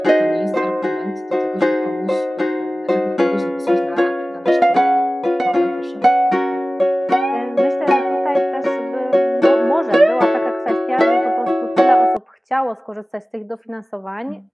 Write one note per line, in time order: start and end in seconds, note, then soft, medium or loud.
0.04 0.54 D#4 medium
0.04 0.54 F#4 medium
0.04 0.54 G#4 medium
0.04 0.52 C5 medium
0.09 0.58 D#5 medium
0.54 0.82 D#4 soft
0.54 0.83 F#4 soft
0.54 0.83 C5 soft
0.54 2.87 C5 medium
0.82 1.32 D#4 medium
0.82 1.31 F#4 medium
0.82 1.32 G#4 medium
0.82 1.30 C5 medium
1.31 1.60 D#4 soft
1.31 1.61 F#4 soft
1.31 1.61 C5 medium
1.61 2.10 D#4 medium
1.61 2.09 F#4 medium
1.61 2.10 G#4 medium
1.61 2.07 C5 medium
2.09 2.38 D#4 soft
2.09 2.38 F#4 soft
2.09 2.39 C5 medium
2.39 2.89 D#4 medium
2.39 2.88 F#4 medium
2.39 2.89 G#4 medium
2.39 2.87 C5 medium
2.88 3.18 D#4 soft
2.88 3.19 F#4 soft
2.88 3.18 C5 medium
3.18 3.68 C#4 medium
3.18 3.67 F4 medium
3.18 3.67 G#4 medium
3.18 3.66 B4 medium
3.67 3.95 C#4 soft
3.67 3.96 F4 medium
3.67 3.97 B4 medium
3.96 4.46 C#4 medium
3.96 4.45 F4 medium
3.96 4.46 G#4 medium
3.96 4.44 B4 medium
3.96 4.43 C#5 medium
4.46 4.74 C#4 soft
4.46 4.74 F4 medium
4.46 4.75 B4 medium
4.46 4.62 D#5 medium
4.62 4.76 F5 medium
4.74 5.24 C#4 medium
4.74 5.23 G#4 medium
4.74 5.22 B4 medium
4.74 5.35 F#5 medium
5.23 5.53 C#4 soft
5.23 5.53 F4 soft
5.23 5.53 B4 soft
5.40 5.51 F#5 medium
5.51 6.02 C#4 medium
5.51 6.03 F4 medium
5.51 6.01 G#4 medium
5.51 5.99 F5 medium
5.56 6.01 B4 medium
6.02 6.31 C#4 soft
6.02 6.31 B4 soft
6.02 7.12 F#5 medium
6.31 6.80 C#4 medium
6.31 6.80 F#4 medium
6.31 6.80 A#4 medium
6.31 6.79 C#5 medium
6.80 7.08 C#4 soft
6.80 7.09 F#4 soft
6.80 7.09 C#5 soft
7.09 7.58 C#4 medium
7.09 7.58 F#4 medium
7.09 7.58 A#4 medium
7.09 7.56 C#5 medium
7.09 7.90 G#5 medium
7.57 7.86 C#4 soft
7.57 7.86 F#4 soft
7.57 7.87 C#5 soft
7.87 8.36 C#4 medium
7.87 8.35 F#4 medium
7.87 8.36 A#4 medium
7.87 8.34 C#5 medium
7.87 9.12 F#5 medium
8.35 8.64 C#4 soft
8.35 8.64 F#4 soft
8.35 8.65 C#5 soft
8.64 9.13 C#4 medium
8.64 9.13 F#4 medium
8.64 9.13 A#4 medium
8.64 9.11 C#5 medium
9.13 9.43 C#4 soft
9.13 9.42 F#4 medium
9.13 9.41 C#5 medium
9.42 9.91 E4 medium
9.42 9.91 F#4 medium
9.42 9.91 A4 medium
9.42 9.89 C#5 medium
9.42 9.94 C#5 medium
9.91 10.20 E4 soft
9.91 10.20 F#4 soft
9.91 10.20 C#5 medium
9.91 11.00 E5 medium
10.21 10.69 E4 medium
10.21 10.68 F#4 medium
10.21 10.69 A4 medium
10.21 10.67 C#5 medium
10.68 10.98 E4 soft
10.68 10.98 F#4 medium
10.68 10.98 C#5 medium
10.98 11.47 E4 medium
10.98 11.46 F#4 medium
10.98 11.47 A4 soft
10.98 11.45 C#5 medium
10.98 11.77 F#5 medium
11.46 11.76 E4 soft
11.46 11.76 F#4 soft
11.46 11.76 C#5 medium
11.76 12.17 E4 medium
11.76 12.17 F#4 medium
11.76 12.17 A4 medium
11.76 12.17 C#5 medium
11.76 12.17 F#5 loud